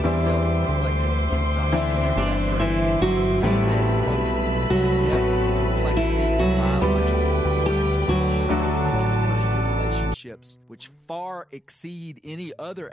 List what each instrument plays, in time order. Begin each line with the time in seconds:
Already playing: nylon-string guitar G3 G4, tonewheel organ E5
0.04 analog synth bass E2, grand piano E3 G3 C4 D4 E4, tonewheel organ C5 D6, violin section C5 C6
0.68 analog synth bass D2
1.32 analog synth bass D2
1.72 grand piano E3 C4 D4 E4
2.16 analog synth bass G1, nylon-string guitar D4 D5
2.60 nylon-string guitar E3 E4
3.01 analog synth bass G1, nylon-string guitar F#3 F#4
3.42 analog synth bass A1, grand piano A2 A3 B3 C4 E4, nylon-string guitar G3 G4, tonewheel organ A4 A5, violin section B4 B5
4.06 analog synth bass B1
4.70 analog synth bass C2, nylon-string guitar F#3 F#4
5.12 analog synth bass A1, grand piano A3 B3 C4 F#4
5.97 nylon-string guitar E3 E4
6.39 analog synth bass C2, nylon-string guitar F#3 F#4
6.81 analog synth bass D2, grand piano D3 B3 D4 B4, nylon-string guitar G3 G4, violin section B4 G5, tonewheel organ D5 D6
7.45 analog synth bass D2
7.66 nylon-string guitar G3 G4
8.08 analog synth bass D2, nylon-string guitar F#3 F#4
8.49 analog synth bass D2, grand piano D3 F#3 A3 D4 F#4, tonewheel organ A4 F#5, violin section A4 A5
8.92 analog synth bass A1